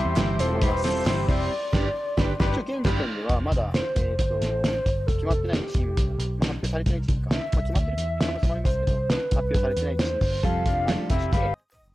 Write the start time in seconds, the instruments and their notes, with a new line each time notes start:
Already playing: steel-string acoustic guitar G3 C4 E4 C5, transistor combo organ E4 G4 C5, clean electric guitar E4 G4, soft synth lead E5, glockenspiel C6
0.05 picked electric bass E2
0.16 picked electric bass G1, steel-string acoustic guitar C3 E3 G3 C4 E4 C5, transistor combo organ E4 G4 C5, snare, clap, closed hi-hat
0.39 picked electric bass E1, steel-string acoustic guitar G3 C4 E4 C5, transistor combo organ E4 G4 C5, clean electric guitar F4 A4, soft synth lead C5, closed hi-hat
0.61 steel-string acoustic guitar G3 C4 E4 C5, transistor combo organ E4 G4 C5, clean electric guitar G4 B4, soft synth lead C5, kick, closed hi-hat
0.83 steel-string acoustic guitar G3 C4 E4 C5, transistor combo organ E4 G4 C5, clean electric guitar F4 A4, snare, closed hi-hat
1.06 picked electric bass G1, steel-string acoustic guitar C3 E3 G3 C4 E4 C5, transistor combo organ E4 G4 C5, clean electric guitar E4 G4, snare, clap, closed hi-hat
1.28 picked electric bass F1, steel-string acoustic guitar G3 C4 E4 C5, transistor combo organ E4 G4 C5, clean electric guitar E4 G4, soft synth lead D5, kick, open hi-hat
1.72 picked electric bass G1, transistor combo organ D4 G4, steel-string acoustic guitar D4 G4 B4, kick, snare, crash
2.17 picked electric bass G1, transistor combo organ D4 G4 B4, steel-string acoustic guitar D4 G4 B4, kick, snare
2.40 picked electric bass G1, steel-string acoustic guitar G3 D4 G4 B4, transistor combo organ D4 G4 B4, clean electric guitar G4 B4, kick, snare
2.84 picked electric bass G1, steel-string acoustic guitar G3 D4 G4 B4, transistor combo organ D4 G4 B4, clean electric guitar D4 G4, kick, snare, crash
3.29 picked electric bass F1, kick, closed hi-hat
3.52 picked electric bass F1, kick, closed hi-hat
3.74 soft synth lead C5, snare, closed hi-hat
3.96 picked electric bass F1, kick, closed hi-hat
4.18 picked electric bass G1, soft synth lead C5, kick, closed hi-hat
4.41 picked electric bass A1, snare, closed hi-hat
4.64 snare, closed hi-hat
4.86 picked electric bass G1, kick, closed hi-hat
5.07 picked electric bass F1, soft synth lead A4, kick, closed hi-hat
5.31 picked electric bass F1, kick, closed hi-hat
5.52 soft synth lead G4, snare, closed hi-hat
5.74 picked electric bass F1, kick, closed hi-hat
5.97 picked electric bass C2, kick, closed hi-hat
6.18 picked electric bass B1, closed hi-hat
6.42 snare, closed hi-hat
6.63 picked electric bass B1, closed hi-hat
6.86 picked electric bass C2, kick, closed hi-hat
7.08 picked electric bass C2, kick, closed hi-hat
7.31 soft synth lead E5, snare, closed hi-hat
7.52 picked electric bass C2, kick, closed hi-hat
7.74 picked electric bass D2, soft synth lead E5, kick, closed hi-hat
7.97 picked electric bass E2, closed hi-hat
8.21 snare, closed hi-hat
8.43 picked electric bass B1, kick, closed hi-hat
8.65 picked electric bass C2, soft synth lead C5, kick, closed hi-hat
8.87 picked electric bass C2, kick, closed hi-hat
9.10 soft synth lead B4, snare, closed hi-hat
9.31 picked electric bass C2, kick, closed hi-hat
9.54 picked electric bass G2, kick, closed hi-hat
9.77 picked electric bass E2, closed hi-hat
9.99 soft synth lead C5, snare, closed hi-hat
10.21 picked electric bass G1, kick, open hi-hat
10.43 picked electric bass F1, steel-string acoustic guitar F3 G3 C4 G4 A4, clean electric guitar F4 A4, soft synth lead F5, kick, closed hi-hat
10.66 picked electric bass F1, steel-string acoustic guitar C4 G4 A4, clean electric guitar D4 F4, kick, closed hi-hat
10.87 steel-string acoustic guitar F3 G3 C4 G4 A4, snare, closed hi-hat
11.09 picked electric bass F1, steel-string acoustic guitar C4 G4 A4, clean electric guitar E4 G4, soft synth lead E5, kick, closed hi-hat
11.31 picked electric bass G1, steel-string acoustic guitar G3 C4 G4 A4, clean electric guitar G4 B4, soft synth lead F5, kick, closed hi-hat